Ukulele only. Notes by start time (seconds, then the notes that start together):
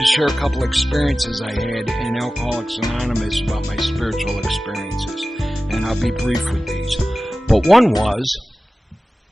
Already playing: C4 E4 G4 A4
0.13 B4
0.28 E4
0.60 C4
0.91 B4
1.24 C4
1.57 B4
1.88 A4 B4
2.21 D4
2.53 E4
2.84 D4
3.16 E4
3.48 B4
3.79 E4
4.13 B4
4.44 A4 B4
4.76 D4
5.08 E4
5.40 D4
5.72 E4
6.03 B4
6.36 E4
6.68 B4
7.01 G4 B4
7.32 C4
7.64 E4
7.95 C4